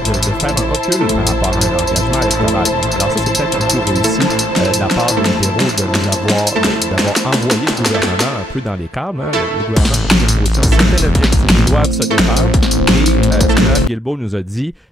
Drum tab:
CC |----------------|----------------|----------------|----------------|
HH |x-x-x-x-x-x-x-x-|x-x-x-x-x-x-x-x-|x-x-x-x-x-x-x-x-|x-x-x-x-x-x-x-x-|
TB |-xx--xx--xx---x-|-xx--xx--xx---x-|-xx--xx--xx--xx-|-xx--xx--xx---x-|
SD |----------------|----------------|----------------|o---o---o---o---|
BD |----------------|----------------|----------------|----------------|

CC |----------------|----------------|----------------|x---------------|
HH |x-x-x-x-x-x-x-x-|x-x-x-x-x-x-x-x-|----------------|x-x-x-o-x-x-x-o-|
TB |-xx--xx--xx---x-|-xx--xx--xx---x-|----------------|-xx--xx--xx---x-|
SD |o---o---o---o---|o-o-o-o-o-o-o-o-|----------------|-o--o-------o---|
BD |----------------|----------------|----------------|o---------o--o--|

CC |----------------|----------------|
HH |x-x-x-o-x-x-x-o-|x-x-x-o-x-x-x-o-|
TB |-xx--xx--xx---x-|-xx--xx--xx---x-|
SD |-o--o-------o---|-o--o-------o---|
BD |o-o---o---------|o---------o--o--|